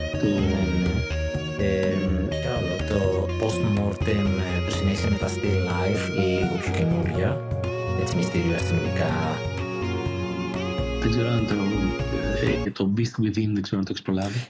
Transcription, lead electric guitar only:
0, 0, Header, 1, 2, 480
1, 0, Start_track
1, 0, Tempo, 483871
1, 1334, Time_signature, 4, 2, 24, 8
1, 12559, End_track
2, 0, Start_track
2, 0, Title_t, "Lead electric guitar"
2, 0, Program_c, 0, 29
2, 0, Note_on_c, 0, 75, 95
2, 101, Note_off_c, 0, 75, 0
2, 145, Note_on_c, 0, 73, 83
2, 363, Note_off_c, 0, 73, 0
2, 385, Note_on_c, 0, 70, 82
2, 1095, Note_on_c, 0, 73, 89
2, 1121, Note_off_c, 0, 70, 0
2, 1541, Note_off_c, 0, 73, 0
2, 1579, Note_on_c, 0, 73, 80
2, 2023, Note_off_c, 0, 73, 0
2, 2300, Note_on_c, 0, 75, 93
2, 2782, Note_off_c, 0, 75, 0
2, 2786, Note_on_c, 0, 73, 91
2, 3115, Note_off_c, 0, 73, 0
2, 3266, Note_on_c, 0, 65, 71
2, 3707, Note_off_c, 0, 65, 0
2, 3992, Note_on_c, 0, 68, 82
2, 4224, Note_on_c, 0, 70, 98
2, 4230, Note_off_c, 0, 68, 0
2, 4442, Note_off_c, 0, 70, 0
2, 4459, Note_on_c, 0, 68, 89
2, 4903, Note_off_c, 0, 68, 0
2, 4943, Note_on_c, 0, 70, 88
2, 6579, Note_off_c, 0, 70, 0
2, 7576, Note_on_c, 0, 66, 87
2, 8061, Note_on_c, 0, 70, 93
2, 8070, Note_off_c, 0, 66, 0
2, 8423, Note_off_c, 0, 70, 0
2, 8427, Note_on_c, 0, 71, 98
2, 8782, Note_off_c, 0, 71, 0
2, 8786, Note_on_c, 0, 73, 96
2, 9027, Note_off_c, 0, 73, 0
2, 9033, Note_on_c, 0, 70, 96
2, 9507, Note_on_c, 0, 66, 92
2, 9517, Note_off_c, 0, 70, 0
2, 9748, Note_off_c, 0, 66, 0
2, 9756, Note_on_c, 0, 65, 85
2, 10425, Note_off_c, 0, 65, 0
2, 10475, Note_on_c, 0, 68, 96
2, 10938, Note_off_c, 0, 68, 0
2, 10950, Note_on_c, 0, 68, 97
2, 11430, Note_on_c, 0, 70, 96
2, 11436, Note_off_c, 0, 68, 0
2, 11903, Note_off_c, 0, 70, 0
2, 11907, Note_on_c, 0, 73, 99
2, 12376, Note_off_c, 0, 73, 0
2, 12388, Note_on_c, 0, 73, 99
2, 12559, Note_off_c, 0, 73, 0
2, 12559, End_track
0, 0, End_of_file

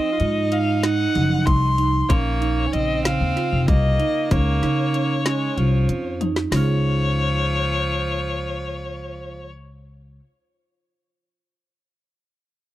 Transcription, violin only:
0, 0, Header, 1, 2, 480
1, 0, Start_track
1, 0, Key_signature, -5, "major"
1, 0, Tempo, 631579
1, 1598, Time_signature, 7, 3, 24, 8
1, 9682, End_track
2, 0, Start_track
2, 0, Title_t, "Violin"
2, 0, Program_c, 0, 40
2, 0, Note_on_c, 0, 75, 98
2, 393, Note_on_c, 0, 77, 91
2, 404, Note_off_c, 0, 75, 0
2, 627, Note_on_c, 0, 78, 104
2, 638, Note_off_c, 0, 77, 0
2, 1109, Note_on_c, 0, 84, 105
2, 1121, Note_off_c, 0, 78, 0
2, 1588, Note_on_c, 0, 73, 92
2, 1599, Note_off_c, 0, 84, 0
2, 2073, Note_on_c, 0, 75, 98
2, 2084, Note_off_c, 0, 73, 0
2, 2306, Note_off_c, 0, 75, 0
2, 2311, Note_on_c, 0, 77, 85
2, 2764, Note_off_c, 0, 77, 0
2, 2795, Note_on_c, 0, 75, 97
2, 3280, Note_on_c, 0, 73, 86
2, 3291, Note_off_c, 0, 75, 0
2, 4718, Note_off_c, 0, 73, 0
2, 4958, Note_on_c, 0, 73, 96
2, 7214, Note_off_c, 0, 73, 0
2, 9682, End_track
0, 0, End_of_file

